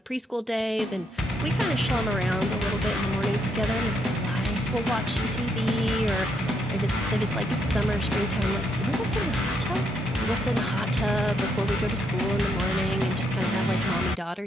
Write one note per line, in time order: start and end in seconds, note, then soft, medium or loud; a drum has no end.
0.79 snare medium
1.19 1.28 B0 medium
1.19 1.28 B1 medium
1.19 kick medium
1.19 ride medium
1.28 1.38 B0 medium
1.28 1.39 B1 medium
1.28 snare soft
1.39 1.48 B0 medium
1.39 1.49 B1 medium
1.39 ride medium
1.49 1.59 B0 medium
1.49 1.59 B1 medium
1.59 1.68 B0 medium
1.59 1.69 B1 loud
1.59 snare loud
1.59 ride medium
1.69 1.79 B0 medium
1.69 1.79 B1 medium
1.79 1.89 B0 medium
1.79 1.90 B1 medium
1.79 ride medium
1.90 1.98 A1 medium
1.90 2.00 A2 medium
1.90 kick loud
1.99 2.09 B0 medium
1.99 2.10 B1 medium
1.99 ride medium
2.09 2.19 B0 medium
2.09 2.20 B1 medium
2.20 2.30 B0 medium
2.20 2.31 B1 medium
2.20 ride medium
2.31 2.40 B0 medium
2.31 2.41 B1 medium
2.41 2.50 B0 medium
2.41 2.51 B1 medium
2.41 snare loud
2.41 ride loud
2.51 2.60 B0 medium
2.51 2.60 B1 medium
2.61 2.70 B0 medium
2.61 2.71 B1 loud
2.61 kick loud
2.61 ride medium
2.71 2.81 B0 medium
2.71 2.82 B1 medium
2.82 2.91 G1 medium
2.82 2.91 G2 loud
2.82 kick loud
2.82 ride medium
2.92 3.01 E1 loud
2.92 3.02 E2 medium
3.02 3.12 B0 medium
3.02 3.12 B1 medium
3.02 ride medium
3.13 3.22 B0 medium
3.13 3.22 B1 medium
3.22 3.33 B0 medium
3.22 3.33 B1 medium
3.22 snare loud
3.22 ride medium
3.34 3.43 B0 medium
3.34 3.43 B1 medium
3.43 3.53 B0 medium
3.43 3.54 B1 medium
3.43 ride medium
3.54 3.63 B0 medium
3.54 3.64 B1 medium
3.63 3.73 A1 medium
3.63 3.74 A2 loud
3.63 kick loud
3.63 ride medium
3.73 3.83 G1 medium
3.73 3.84 G2 loud
3.84 3.93 B0 medium
3.84 3.95 B1 medium
3.84 ride medium
3.93 4.03 B0 medium
3.93 4.05 B1 medium
4.04 4.14 B0 medium
4.04 4.15 B1 medium
4.04 snare loud
4.04 ride medium
4.14 4.24 B0 medium
4.14 4.25 B1 medium
4.24 4.34 B0 medium
4.24 4.36 B1 medium
4.24 ride medium
4.34 4.44 B0 medium
4.34 4.45 B1 medium
4.45 4.55 B0 medium
4.45 4.55 B1 medium
4.45 kick medium
4.45 ride medium
4.55 4.64 B0 medium
4.55 4.65 B1 medium
4.55 snare soft
4.65 4.74 B0 medium
4.65 4.76 B1 medium
4.65 ride medium
4.75 4.85 B0 medium
4.75 4.85 B1 medium
4.86 4.95 B0 medium
4.86 4.96 B1 loud
4.86 snare loud
4.86 ride medium
4.96 5.05 B0 medium
4.96 5.06 B1 medium
5.06 5.16 B0 medium
5.06 5.17 B1 medium
5.06 ride medium
5.16 5.26 A1 medium
5.16 5.26 A2 loud
5.16 kick loud
5.26 5.36 B0 medium
5.26 5.36 B1 medium
5.26 ride medium
5.37 5.47 B0 medium
5.37 5.47 B1 medium
5.47 5.56 B0 medium
5.47 5.57 B1 medium
5.47 ride medium
5.57 5.67 B0 medium
5.57 5.67 B1 medium
5.67 5.77 B0 medium
5.67 5.77 B1 medium
5.67 snare loud
5.67 ride loud
5.78 5.87 B0 medium
5.78 5.87 B1 medium
5.88 5.97 B0 loud
5.88 5.97 B1 loud
5.88 kick medium
5.88 ride medium
5.99 6.07 B0 medium
5.99 6.08 B1 medium
6.08 6.17 G1 loud
6.08 6.18 G2 loud
6.08 kick loud
6.08 ride medium
6.19 6.28 E1 medium
6.19 6.28 E2 medium
6.28 6.38 B0 medium
6.28 6.38 B1 medium
6.28 ride medium
6.39 6.48 B0 medium
6.39 6.48 B1 medium
6.48 6.58 B0 medium
6.48 6.58 B1 medium
6.48 snare loud
6.48 ride medium
6.58 6.68 B0 medium
6.58 6.69 B1 medium
6.69 6.78 B0 medium
6.69 6.78 B1 medium
6.69 ride medium
6.79 6.89 B0 medium
6.79 6.89 B1 medium
6.89 6.99 A1 medium
6.89 6.99 A2 medium
6.89 kick loud
6.89 ride medium
7.00 7.09 G1 medium
7.00 7.10 G2 loud
7.10 7.19 B0 medium
7.10 7.20 B1 medium
7.10 ride medium
7.20 7.30 B0 medium
7.20 7.31 B1 medium
7.30 7.40 B0 medium
7.30 7.40 B1 medium
7.30 high tom medium
7.41 7.50 B0 medium
7.41 7.51 B1 medium
7.51 7.60 B0 medium
7.51 7.60 B1 medium
7.51 snare medium
7.60 7.70 B0 medium
7.60 7.70 B1 medium
7.60 floor tom medium
7.70 7.80 B0 medium
7.70 7.80 B1 medium
7.70 kick loud
7.70 crash medium
7.81 7.91 B0 medium
7.81 7.91 B1 medium
7.81 snare soft
7.90 8.01 B0 medium
7.90 8.01 B1 medium
7.90 ride medium
8.02 8.11 B0 medium
8.02 8.11 B1 medium
8.11 8.21 B0 medium
8.11 8.20 B1 medium
8.11 snare loud
8.11 ride medium
8.21 8.31 B0 medium
8.21 8.31 B1 medium
8.32 8.41 B0 medium
8.32 8.42 B1 medium
8.32 ride medium
8.42 8.52 A1 medium
8.42 8.52 A2 medium
8.42 kick loud
8.52 8.62 B0 medium
8.52 8.62 B1 medium
8.52 ride medium
8.63 8.72 B0 medium
8.63 8.71 B1 medium
8.72 8.82 B0 medium
8.72 8.82 B1 medium
8.72 ride medium
8.83 8.93 B0 medium
8.83 8.92 B1 medium
8.93 9.02 B0 medium
8.93 9.03 B1 medium
8.93 snare loud
8.93 ride loud
9.03 9.12 B0 medium
9.03 9.13 B1 medium
9.13 9.23 B0 medium
9.13 9.23 B1 loud
9.13 kick loud
9.13 ride medium
9.24 9.33 B0 medium
9.24 9.34 B1 medium
9.33 9.43 G1 loud
9.33 9.44 G2 loud
9.33 kick loud
9.33 ride loud
9.44 9.54 E1 medium
9.44 9.54 E2 loud
9.44 snare soft
9.54 9.64 B0 medium
9.54 9.65 B1 medium
9.54 ride medium
9.64 9.73 B0 medium
9.64 9.75 B1 medium
9.74 9.84 B0 medium
9.74 9.84 B1 medium
9.74 snare loud
9.74 ride medium
9.85 9.94 B0 medium
9.85 9.95 B1 medium
9.95 10.04 B0 medium
9.95 10.05 B1 medium
9.95 ride medium
10.05 10.15 B0 medium
10.05 10.16 B1 medium
10.15 10.24 A1 medium
10.15 10.25 A2 loud
10.15 kick medium
10.15 ride loud
10.25 10.35 G1 medium
10.25 10.35 G2 loud
10.36 10.44 B0 medium
10.36 10.46 B1 medium
10.36 ride medium
10.45 10.54 B0 medium
10.45 10.56 B1 medium
10.55 10.65 B0 medium
10.55 10.66 B1 medium
10.55 snare loud
10.55 ride loud
10.65 10.75 B0 medium
10.65 10.77 B1 medium
10.75 10.85 B0 medium
10.75 10.86 B1 medium
10.75 ride medium
10.86 10.96 B0 medium
10.86 10.97 B1 medium
10.97 11.06 B0 medium
10.97 11.07 B1 medium
10.97 kick medium
10.97 ride medium
11.07 11.16 B0 medium
11.07 11.17 B1 medium
11.07 snare soft
11.17 11.26 B0 medium
11.17 11.27 B1 medium
11.17 ride medium
11.27 11.37 B0 medium
11.27 11.37 B1 medium
11.37 11.47 B0 loud
11.37 11.48 B1 loud
11.37 snare loud
11.37 ride medium
11.47 11.57 B0 medium
11.47 11.58 B1 medium
11.58 11.67 B0 medium
11.58 11.68 B1 medium
11.58 ride medium
11.68 11.77 A1 loud
11.68 11.78 A2 medium
11.68 kick loud
11.78 11.88 B0 medium
11.78 11.88 B1 medium
11.78 ride medium
11.89 11.98 B0 medium
11.89 11.99 B1 medium
11.99 12.08 B0 medium
11.99 12.08 B1 medium
11.99 ride medium
12.09 12.17 B0 medium
12.09 12.18 B1 medium
12.18 12.28 B0 medium
12.18 12.28 B1 medium
12.18 snare loud
12.18 ride medium
12.29 12.38 B0 medium
12.29 12.39 B1 medium
12.39 12.48 B0 medium
12.39 12.49 B1 loud
12.39 kick loud
12.39 ride medium
12.49 12.59 B0 medium
12.49 12.60 B1 medium
12.60 12.69 G1 loud
12.60 12.70 G2 loud
12.60 kick loud
12.60 ride loud
12.69 12.79 E1 loud
12.69 12.80 E2 medium
12.69 snare soft
12.79 12.89 B0 medium
12.79 12.91 B1 medium
12.79 ride medium
12.89 12.99 B0 medium
12.89 13.00 B1 medium
13.00 13.10 B0 medium
13.00 13.10 B1 medium
13.00 snare loud
13.00 ride loud
13.10 13.20 B0 medium
13.10 13.21 B1 medium
13.20 13.30 B0 medium
13.20 13.30 B1 medium
13.20 ride medium
13.31 13.40 B0 medium
13.31 13.41 B1 medium
13.41 13.79 A1 medium
13.41 13.81 A2 loud
13.41 snare medium
13.61 high tom medium
13.72 high tom medium
13.81 14.00 B0 medium
13.81 14.02 B1 loud
13.81 mid tom medium
14.01 14.16 E1 medium
14.01 14.16 E2 loud
14.01 floor tom medium
14.12 floor tom medium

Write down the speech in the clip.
preschool day, then we kind of schlum around a little bit in the mornings together. I'm not going to lie. We'll watch some TV or if it's if it's like summer, springtime, I'm like, you want to go sit in the hot tub? We'll go sit in the hot tub before we go to school in the morning and just kind of have like mommy daughter